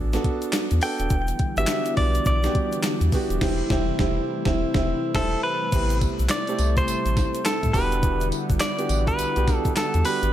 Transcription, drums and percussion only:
0.13 snare, closed hi-hat, shaker
0.24 kick, closed hi-hat
0.42 closed hi-hat, shaker
0.53 snare, clap, closed hi-hat, shaker
0.71 closed hi-hat, shaker
0.81 open hi-hat, shaker
0.99 closed hi-hat, shaker
1.10 kick, closed hi-hat, shaker
1.27 closed hi-hat, shaker
1.39 kick, closed hi-hat
1.57 closed hi-hat, shaker
1.67 snare, clap, closed hi-hat, shaker
1.85 closed hi-hat, shaker
1.97 kick, open hi-hat
2.14 closed hi-hat, shaker
2.25 kick, closed hi-hat, shaker
2.43 snare, closed hi-hat, shaker
2.55 kick, closed hi-hat
2.72 closed hi-hat, shaker
2.83 snare, clap, closed hi-hat, shaker
3.01 closed hi-hat, shaker
3.12 kick, open hi-hat, shaker
3.30 closed hi-hat, shaker
3.41 kick, snare, crash
3.70 kick, snare
3.99 kick, snare
4.45 kick, snare
4.74 kick, snare
5.15 kick, snare, crash
5.72 kick, closed hi-hat, crash, shaker
5.90 closed hi-hat, shaker
6.01 kick, closed hi-hat, tambourine
6.19 closed hi-hat, shaker
6.29 snare, clap, closed hi-hat, tambourine, shaker
6.47 closed hi-hat, shaker
6.59 closed hi-hat, tambourine
6.77 kick, closed hi-hat, shaker
6.88 closed hi-hat, tambourine, shaker
7.06 closed hi-hat, shaker
7.17 kick, snare, closed hi-hat, tambourine
7.34 closed hi-hat, shaker
7.45 snare, clap, closed hi-hat, tambourine, shaker
7.63 kick, closed hi-hat, shaker
7.74 kick, open hi-hat, tambourine, shaker
7.92 closed hi-hat, shaker
8.03 kick, closed hi-hat, shaker
8.21 closed hi-hat, shaker
8.32 closed hi-hat, tambourine
8.50 kick, closed hi-hat, shaker
8.60 snare, clap, closed hi-hat, tambourine, shaker
8.79 closed hi-hat, shaker
8.89 closed hi-hat, tambourine
9.07 kick, closed hi-hat, shaker
9.19 closed hi-hat, tambourine, shaker
9.36 closed hi-hat, shaker
9.48 kick, snare, closed hi-hat, tambourine
9.65 kick, closed hi-hat, shaker
9.76 snare, clap, closed hi-hat, tambourine, shaker
9.94 closed hi-hat, shaker
10.05 open hi-hat, tambourine, shaker
10.22 closed hi-hat, shaker

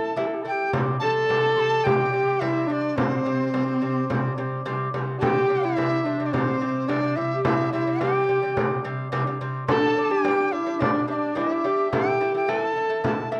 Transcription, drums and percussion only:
0.02 frame drum
0.18 frame drum
0.73 frame drum
1.02 frame drum
1.16 frame drum
1.30 frame drum
1.86 frame drum
2.28 frame drum
2.42 frame drum
2.98 frame drum
3.26 frame drum
3.40 frame drum
3.54 frame drum
4.10 frame drum
4.52 frame drum
4.66 frame drum
4.94 frame drum
5.23 frame drum
5.50 frame drum
5.78 frame drum
6.06 frame drum
6.34 frame drum
6.90 frame drum
7.17 frame drum
7.45 frame drum
7.74 frame drum
8.01 frame drum
8.29 frame drum
8.57 frame drum
9.13 frame drum
9.41 frame drum
9.69 frame drum
9.97 frame drum
10.25 frame drum
10.54 frame drum
10.82 frame drum
11.37 frame drum
11.93 frame drum
12.21 frame drum
12.49 frame drum
12.77 frame drum
13.04 frame drum
13.32 frame drum

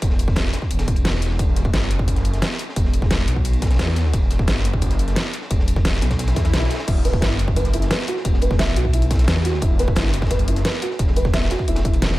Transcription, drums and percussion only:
0.02 kick, closed hi-hat, ride
0.10 snare
0.19 closed hi-hat, ride
0.28 kick, snare
0.36 snare, closed hi-hat, ride
0.45 snare
0.53 snare, closed hi-hat, ride
0.62 kick
0.71 closed hi-hat, ride
0.79 snare, closed hi-hat, ride
0.88 kick, closed hi-hat
0.96 closed hi-hat, ride
1.05 snare, closed hi-hat, ride
1.13 snare
1.22 closed hi-hat, ride
1.31 snare
1.39 kick, closed hi-hat, ride
1.55 snare, closed hi-hat, ride
1.65 kick, ride
1.73 snare, closed hi-hat, ride
1.91 closed hi-hat, ride
1.99 kick, ride
2.08 kick, closed hi-hat, ride
2.16 snare, closed hi-hat
2.25 closed hi-hat, ride
2.34 snare, closed hi-hat
2.42 snare, closed hi-hat, ride
2.51 snare
2.59 closed hi-hat, ride
2.69 snare
2.76 kick, closed hi-hat, ride
2.85 snare
2.94 closed hi-hat, ride
3.02 kick, snare
3.10 snare, closed hi-hat, ride
3.19 snare
3.27 closed hi-hat, ride
3.36 kick
3.45 closed hi-hat, ride
3.53 closed hi-hat
3.62 kick, snare, closed hi-hat, ride
3.66 snare, ride
3.71 snare, closed hi-hat, ride
3.74 snare, ride
3.79 snare, closed hi-hat, ride
3.88 snare
3.96 closed hi-hat, ride
4.05 snare
4.13 kick, closed hi-hat, ride
4.30 snare, closed hi-hat, ride
4.39 kick, ride
4.47 snare, closed hi-hat, ride
4.65 closed hi-hat, ride
4.74 kick, ride
4.82 kick, closed hi-hat, ride
4.90 snare, closed hi-hat
4.99 closed hi-hat, ride
5.08 snare, closed hi-hat
5.15 snare, closed hi-hat, ride
5.26 snare
5.34 closed hi-hat, ride
5.42 snare
5.51 kick, closed hi-hat, ride
5.60 snare
5.68 closed hi-hat, ride
5.76 kick, snare
5.85 snare, closed hi-hat, ride
5.93 snare, closed hi-hat
6.02 snare, closed hi-hat, ride
6.11 kick, snare, closed hi-hat, ride
6.19 snare, closed hi-hat, ride
6.27 snare, closed hi-hat, ride
6.36 kick, snare, closed hi-hat, ride
6.45 snare, closed hi-hat, ride
6.54 snare, closed hi-hat, ride
6.62 snare, ride
6.70 snare, closed hi-hat, ride
6.75 snare, ride
6.80 snare, ride
6.88 kick, closed hi-hat, crash, ride
7.05 snare, closed hi-hat, ride
7.13 kick, ride
7.22 snare, closed hi-hat, ride
7.39 closed hi-hat, ride
7.47 kick, ride
7.56 kick, closed hi-hat, ride
7.65 snare, closed hi-hat
7.73 closed hi-hat, ride
7.82 snare, closed hi-hat
7.91 snare, closed hi-hat, ride
7.99 snare
8.08 closed hi-hat, ride
8.17 snare
8.25 kick, closed hi-hat, ride
8.34 snare
8.41 closed hi-hat, ride
8.51 kick, snare
8.59 snare, closed hi-hat, ride
8.69 snare
8.76 closed hi-hat, ride
8.85 kick
8.93 closed hi-hat, ride
9.02 closed hi-hat
9.11 kick, snare, closed hi-hat, ride
9.15 snare, ride
9.19 snare, closed hi-hat, ride
9.23 snare, ride
9.28 snare, closed hi-hat, ride
9.36 snare
9.45 closed hi-hat, ride
9.54 snare
9.62 kick, closed hi-hat, ride
9.79 snare, closed hi-hat, ride
9.87 kick, ride
9.96 snare, closed hi-hat, ride
10.13 closed hi-hat, ride
10.22 kick, snare, ride
10.26 snare, ride
10.31 kick, closed hi-hat, ride
10.39 closed hi-hat
10.48 closed hi-hat, ride
10.56 snare, closed hi-hat
10.65 snare, closed hi-hat, ride
10.74 snare
10.82 closed hi-hat, ride
10.91 snare
10.99 kick, closed hi-hat, ride
11.07 snare
11.16 closed hi-hat, ride
11.25 kick, snare
11.33 snare, closed hi-hat, ride
11.42 snare
11.51 snare, closed hi-hat, ride
11.59 kick
11.68 closed hi-hat, ride
11.76 snare, closed hi-hat, ride
11.85 kick, closed hi-hat
11.94 closed hi-hat, ride
12.02 snare, closed hi-hat, ride
12.11 snare

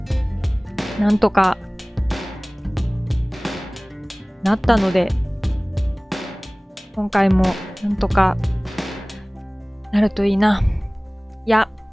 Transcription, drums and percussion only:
0.10 kick, closed hi-hat
0.44 kick, closed hi-hat
0.78 cross-stick, snare, closed hi-hat
1.10 closed hi-hat
1.44 closed hi-hat
1.79 closed hi-hat
1.97 kick
2.10 cross-stick, snare, closed hi-hat
2.43 closed hi-hat
2.77 kick, closed hi-hat
3.10 kick, closed hi-hat
3.32 snare
3.45 cross-stick, snare, closed hi-hat
3.76 closed hi-hat
4.10 closed hi-hat
4.46 closed hi-hat
4.64 kick
4.77 cross-stick, snare, closed hi-hat
5.10 kick, closed hi-hat
5.44 kick, closed hi-hat
5.77 kick, closed hi-hat
6.12 cross-stick, snare, closed hi-hat
6.43 closed hi-hat
6.77 closed hi-hat
7.13 closed hi-hat
7.31 kick
7.44 cross-stick, snare, closed hi-hat
7.77 closed hi-hat
8.10 kick, closed hi-hat
8.44 kick, closed hi-hat
8.65 snare
8.78 cross-stick, snare, closed hi-hat
9.10 closed hi-hat

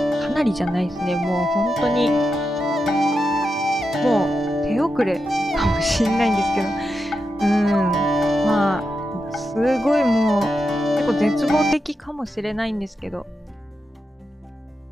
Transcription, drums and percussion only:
0.12 high woodblock, low woodblock
0.67 high woodblock
1.78 high woodblock
2.32 high woodblock
2.88 high woodblock
3.95 high woodblock
4.47 high woodblock
5.01 high woodblock
6.06 high woodblock
6.59 high woodblock
7.12 high woodblock
7.67 low woodblock
8.22 high woodblock
8.78 high woodblock, low woodblock
9.34 high woodblock
10.42 high woodblock
10.97 high woodblock
11.50 high woodblock

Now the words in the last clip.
かなりじゃないですね。もう本当に、もう手遅れかもしんないんですけど。うん。まあ、すごいもう、結構絶望的かもしれないんですけど。